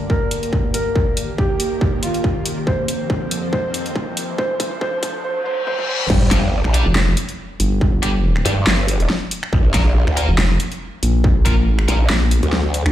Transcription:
Already playing: G2 D3 A#3 G4 D5, riser
0.10 A#4, kick
0.31 closed hi-hat
0.43 closed hi-hat
0.53 kick
0.74 A#4, closed hi-hat
0.96 D#2 D#3 A#4, kick
1.17 closed hi-hat
1.38 G4, kick
1.60 closed hi-hat
1.81 kick
2.03 F4, closed hi-hat
2.14 closed hi-hat
2.24 kick
2.46 closed hi-hat
2.67 F2 F3 C4 C5, kick
2.88 closed hi-hat
3.10 kick
3.31 closed hi-hat
3.53 C5, kick
3.74 closed hi-hat
3.86 closed hi-hat
3.96 kick
4.17 closed hi-hat
4.38 F#2 F#3 A3 D4 A4 C5, kick
4.60 kick, closed hi-hat
4.81 C5, kick
5.03 kick, closed hi-hat
5.24 C5, reverse cymbal
5.46 C5
5.67 C5, high tom
5.79 high tom
5.88 C5
6.00 mid tom
6.10 G1, kick, crash, sub drop
6.31 G1 G3 D4 G4, finger snap, kick, snare, closed hi-hat
6.64 A#1, finger snap
6.74 G3 D4 G4, closed hi-hat
6.86 F1
6.96 snare, clap
7.17 closed hi-hat
7.29 closed hi-hat
7.60 G1, closed hi-hat
7.81 kick
8.02 G3 D4 G4, finger snap, closed hi-hat
8.36 finger snap
8.45 G2 G3 D4 G4, closed hi-hat
8.67 G1, snare, clap
8.88 closed hi-hat
9.00 closed hi-hat
9.10 snare
9.31 closed hi-hat
9.43 finger snap
9.53 A#1, kick
9.74 A#1 A#3 F4 A#4, finger snap, kick, snare, closed hi-hat
10.07 D2, finger snap
10.17 A#3 F4 A#4, closed hi-hat
10.29 F1
10.38 snare, clap
10.60 closed hi-hat
10.72 closed hi-hat
11.03 A#1, closed hi-hat
11.24 kick
11.45 A#3 F4 A#4, finger snap, kick, closed hi-hat
11.62 A1
11.79 finger snap
11.88 A#1 A#3 F4 A#4, closed hi-hat
12.10 A#1, snare, clap
12.31 closed hi-hat
12.43 D2, closed hi-hat
12.53 snare
12.74 closed hi-hat
12.86 D2, finger snap

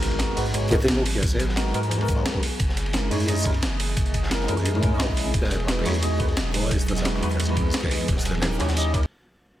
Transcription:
Already playing: G#1 F#3 G#3 B3 D#4 F#4 G#4 A#4, impact
0.02 snare, closed hi-hat, ride
0.11 ride
0.19 G#3 B3 D#4 F#4 A#4, snare, closed hi-hat, ride
0.36 G#2 G#3 B3 D#4 F#4 B4, closed hi-hat, open hi-hat
0.46 closed hi-hat
0.53 G#3 B3 D#4 F#4 C#5, closed hi-hat, ride
0.70 G#3 B3 D#4 F#4 A#4, kick, closed hi-hat, ride
0.80 ride
0.88 G#1, snare, closed hi-hat, ride
1.06 open hi-hat, ride
1.23 G#1, kick, closed hi-hat, ride
1.39 closed hi-hat, ride
1.49 snare
1.56 G#3 B3 D#4 F#4 A#4, snare, closed hi-hat, ride
1.66 snare
1.73 G#2 G#3 B3 D#4 F#4 A#4, closed hi-hat, ride
1.83 closed hi-hat
1.91 closed hi-hat, ride
1.98 G#3 B3 D#4 F#4, ride
2.03 A#4
2.08 kick, closed hi-hat, ride
2.25 snare, closed hi-hat, ride
2.34 kick, ride
2.43 E3 A#3 D#5, open hi-hat, ride
2.59 F#1, kick, closed hi-hat, ride
2.69 snare
2.76 snare, closed hi-hat, ride
2.86 ride
2.93 G#3 C#4 D#4 E4 A#4, snare, closed hi-hat, ride
3.10 F#2 G#3 C#4 D#4 E4 C#5, closed hi-hat, open hi-hat
3.20 closed hi-hat
3.27 G#3 C#4 D#4 E4 D#5, closed hi-hat, ride
3.44 G#3 C#4 D#4 E4 A#4, kick, closed hi-hat, ride
3.54 ride
3.62 F#1, snare, closed hi-hat, ride
3.80 open hi-hat, ride
3.97 F#1, kick, closed hi-hat, ride
4.06 closed hi-hat
4.14 kick, closed hi-hat, ride
4.23 snare
4.30 G#3 C#4 D#4 E4 A#4, snare, closed hi-hat, ride
4.40 snare
4.47 F#2 G#3 C#4 D#4 E4 A#4, closed hi-hat, ride
4.57 closed hi-hat
4.65 closed hi-hat, ride
4.73 G#3 C#4 D#4 E4 A#4, ride
4.82 G#3 C#4 D#4 E4 A#4, kick, closed hi-hat, ride
4.89 G#3 C#4 D#4 E4
4.94 D#5
5.00 A#1, snare, closed hi-hat, ride
5.08 kick, ride
5.17 A#1, open hi-hat, ride
5.34 E1 F#3 D#5, kick, closed hi-hat, ride
5.43 snare
5.51 snare, closed hi-hat, ride
5.60 ride
5.67 G#3 D#4 E4 F#4 B4, snare, closed hi-hat, ride
5.84 E2 G#3 D#4 E4 F#4 C#5, closed hi-hat, open hi-hat
5.94 closed hi-hat
6.01 G#3 D#4 E4 F#4 D#5, closed hi-hat, ride
6.18 G#3 D#4 E4 F#4 B4, kick, closed hi-hat, ride
6.28 ride
6.37 E1, snare, closed hi-hat, ride
6.54 open hi-hat, ride
6.71 E1, kick, closed hi-hat, ride
6.88 closed hi-hat, ride
6.97 snare
7.04 G#3 D#4 E4 F#4 B4, snare, closed hi-hat, ride
7.15 snare
7.21 E2 G#3 D#4 E4 F#4 B4, closed hi-hat, ride
7.31 closed hi-hat
7.40 closed hi-hat, ride
7.46 G#3 D#4 E4 F#4, ride
7.51 B4
7.57 kick, closed hi-hat, ride
7.74 snare, closed hi-hat, ride
7.83 kick, ride
7.91 open hi-hat, ride
8.08 D#1 E3 C#4 G4, kick, closed hi-hat, ride
8.17 snare
8.25 snare, closed hi-hat, ride
8.35 ride
8.41 C#4 D#4 E4 G4 A#4, snare, closed hi-hat, ride
8.59 D#2 C#4 D#4 E4 G4 C#5, snare, closed hi-hat, ride
8.69 snare, closed hi-hat, ride
8.76 C#4 D#4 E4 G4 D#5, closed hi-hat, ride
8.93 C#4 D#4 E4 G4 A#4, kick, closed hi-hat, ride
9.03 ride

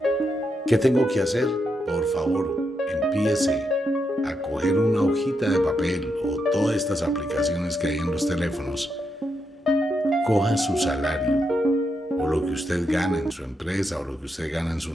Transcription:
0.04 G#4 C#5
0.20 D#4
0.43 G#5
0.66 D#4
0.89 G#4
0.96 D#4 B4
1.20 G#4
1.42 D#4 G#4
1.66 F#5
1.80 G#4
1.88 A#4
2.26 C#4
2.35 C#6
2.49 G#4
2.58 C#4
2.79 C#5
3.02 C#4 D#5
3.18 C#6
3.25 G#4 C#5
3.40 C#4
3.48 D#5
3.71 C#5
3.86 C#4
3.95 C#6
4.09 G#4
4.18 C#4
4.62 C#4 A#4
4.78 C#6
4.87 G#4
5.01 C#4
5.08 G#4
5.47 C#4
5.54 A#4 D6
5.69 A#4
5.78 D4
6.24 D4
6.38 D6
6.45 A#4 D5
6.61 D4
7.07 D4
7.16 D6
7.30 A#4
7.37 D4 D5
7.84 D4
7.99 D6
8.07 A#4
8.21 D4
8.53 F4
8.67 F4
8.90 D5
8.99 D5
9.22 C#4
9.66 C#4 D#5
9.82 F#5
9.90 F#4
10.05 C#4
10.12 F5
10.50 C#4
10.59 F#5
10.73 F#4
10.82 C#4
11.03 D#5
11.28 C#4
11.42 F#5
11.49 F#4 A#4
11.65 C#4
12.11 C#4
12.19 F#5
12.34 F#4
12.42 C#4
12.88 D#4
13.02 G#5
13.11 G#4
13.25 D#4

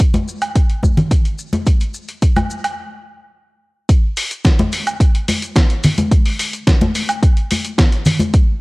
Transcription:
0.00 kick, closed hi-hat, maracas
0.14 closed hi-hat, high conga, maracas
0.28 maracas
0.41 closed hi-hat, high woodblock, maracas
0.55 kick, closed hi-hat, maracas
0.70 closed hi-hat
0.83 kick, high conga, maracas
0.97 closed hi-hat, low conga, maracas
1.11 kick, closed hi-hat, maracas
1.25 closed hi-hat, maracas
1.39 maracas
1.53 closed hi-hat, high conga, maracas
1.66 kick, closed hi-hat, maracas
1.81 closed hi-hat, maracas
1.94 maracas
2.08 closed hi-hat, maracas
2.22 kick, closed hi-hat, maracas
2.36 closed hi-hat, high conga, high woodblock, maracas
2.50 maracas
2.64 closed hi-hat, high woodblock, maracas
3.89 kick, closed hi-hat, maracas
4.17 open hi-hat, maracas
4.31 closed hi-hat, maracas
4.44 kick, snare, closed hi-hat, maracas
4.59 closed hi-hat, high conga
4.72 open hi-hat, maracas
4.87 closed hi-hat, high woodblock, maracas
5.00 kick, closed hi-hat, maracas
5.15 closed hi-hat
5.28 open hi-hat, high conga, maracas
5.42 closed hi-hat, maracas
5.56 kick, snare, closed hi-hat, maracas
5.70 closed hi-hat
5.84 open hi-hat, low conga, maracas
5.98 closed hi-hat, high conga, maracas
6.11 kick, closed hi-hat, maracas
6.25 open hi-hat
6.39 open hi-hat, maracas
6.53 closed hi-hat, maracas
6.67 kick, snare, closed hi-hat, maracas
6.81 closed hi-hat, high conga
6.95 open hi-hat, maracas
7.09 closed hi-hat, high woodblock, maracas
7.22 kick, closed hi-hat, maracas
7.37 closed hi-hat
7.51 open hi-hat, high conga, maracas
7.64 closed hi-hat, maracas
7.78 kick, snare, closed hi-hat, maracas
7.92 closed hi-hat
8.05 open hi-hat, low conga, maracas
8.19 closed hi-hat, high conga, maracas
8.34 kick, closed hi-hat, maracas

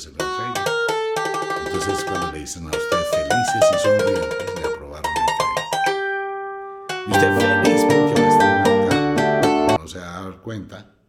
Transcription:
0.20 F#4
0.55 G4
0.66 A#4
0.89 A4
1.16 G4
1.25 G4
1.34 G4
1.42 G4
1.50 G4
1.56 G4
1.66 G4
1.74 G4
1.81 G4
1.89 G4
1.98 G4
2.07 G4
2.15 G4
2.22 G4
2.73 A#4
2.92 D5
3.13 D#5
3.31 F#5
3.48 G5
3.62 D#5
3.73 D5
3.84 C5
3.99 A#4
4.07 A#4
4.16 A#4
4.22 A#4
4.31 A#4
4.40 A#4
4.47 A#4
4.56 A#4
4.64 A#4
5.04 A#5
5.16 A5
5.28 A#5
5.40 C6
5.57 A#5
5.73 G5
5.86 G4
6.89 F#4
7.11 G2 G4
7.36 G3 A#3 D4 G4
7.63 G3 A#3 D4 A4
7.89 D3 A#4
8.15 G3 A#3 D4 A4
8.39 G2 G4
8.64 G3 A#3 D4 A#4
8.91 D3 F#4
9.16 A3 D4 F#4 G4
9.42 A3 D4 F#4 A4
9.67 A2 F#4

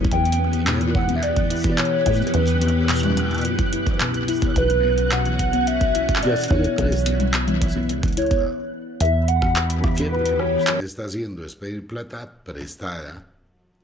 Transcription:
Already playing: B3
0.05 kick
0.11 E2 E3 G4 G5 F#6, kick, closed hi-hat
0.25 closed hi-hat
0.32 closed hi-hat
0.39 B3
0.53 closed hi-hat
0.67 B2, clap, closed hi-hat
0.81 E3, closed hi-hat
0.95 E3 F#5, kick
1.09 B3, closed hi-hat
1.16 E5
1.23 D5, closed hi-hat
1.37 E3, kick, closed hi-hat
1.50 E4, closed hi-hat
1.64 E3, kick, closed hi-hat
1.71 D5
1.78 B2 C#5, clap, closed hi-hat
1.85 closed hi-hat
2.06 A2 E4, kick, closed hi-hat
2.20 B3
2.27 closed hi-hat
2.34 E2 E3 B4, closed hi-hat
2.48 closed hi-hat
2.61 B3, closed hi-hat
2.68 closed hi-hat
2.89 B2, clap, closed hi-hat
3.03 E3, closed hi-hat, high tom
3.07 high tom
3.10 high tom
3.14 closed hi-hat, high tom
3.17 E3, high tom
3.21 high tom
3.24 high tom
3.28 B3, closed hi-hat, high tom
3.34 closed hi-hat
3.38 closed hi-hat
3.41 closed hi-hat
3.45 F#2, closed hi-hat
3.59 E3, kick, closed hi-hat
3.73 E4, closed hi-hat
3.87 E3, kick, closed hi-hat
4.00 B2, clap, closed hi-hat
4.14 closed hi-hat
4.28 E4, closed hi-hat
4.42 B3, kick, closed hi-hat
4.56 B1 E3 C#4 F#4 B4, kick, closed hi-hat
4.70 closed hi-hat
4.84 B3
4.98 closed hi-hat
5.12 B2 F#5, clap, closed hi-hat
5.25 E3, closed hi-hat
5.39 E3, kick, closed hi-hat
5.53 B3, closed hi-hat
5.67 E5, closed hi-hat
5.81 E3, kick, closed hi-hat
5.95 E4, closed hi-hat
6.09 E3, kick, closed hi-hat
6.16 clap
6.23 B2 D5, closed hi-hat
6.37 closed hi-hat
6.39 closed hi-hat
6.41 closed hi-hat
6.44 closed hi-hat
6.46 closed hi-hat
6.48 E2 E4 C#5, kick, closed hi-hat
6.64 B3, closed hi-hat
6.78 B1 E3 E4, kick, closed hi-hat
6.92 closed hi-hat
7.06 B3, closed hi-hat
7.20 closed hi-hat, high tom
7.34 B2, clap, closed hi-hat
7.48 E3, closed hi-hat, high tom
7.62 E3, kick, closed hi-hat
7.75 B3
7.89 C#2, closed hi-hat
8.03 E3, kick, closed hi-hat
8.08 closed hi-hat
8.13 closed hi-hat
8.17 E4 C#5, closed hi-hat
8.26 closed hi-hat
8.31 B3, kick, closed hi-hat
9.00 E2 E3 B3 F#4 G4 E5 B5, closed hi-hat
9.28 F#5, closed hi-hat
9.42 kick, cross-stick
9.56 clap
9.70 closed hi-hat
9.84 kick, cross-stick
9.98 closed hi-hat
10.12 B4
10.26 closed hi-hat
10.39 C#5, cross-stick
10.67 clap, closed hi-hat

